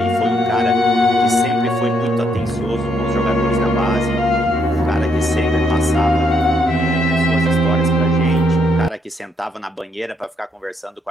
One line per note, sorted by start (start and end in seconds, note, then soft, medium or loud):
0.00 0.22 F#2 soft
0.00 2.35 A#3 medium
0.00 2.35 F#4 soft
0.00 0.27 F5 medium
0.25 2.40 A#2 medium
0.25 1.68 F#5 loud
1.67 2.38 C#5 medium
2.38 4.53 C#2 medium
2.38 4.49 A#3 medium
2.38 4.49 F4 medium
2.73 3.84 C#5 medium
3.82 4.19 D#5 medium
4.17 4.53 F5 medium
4.53 6.65 D#2 medium
4.53 8.88 C4 medium
4.53 6.65 F#4 medium
4.88 5.96 D#5 medium
5.95 6.33 F5 medium
6.31 6.69 F#5 medium
6.69 8.88 E2 medium
6.69 8.88 G4 medium
6.69 7.48 E5 loud
7.46 8.26 C5 medium
8.27 8.88 A#4 medium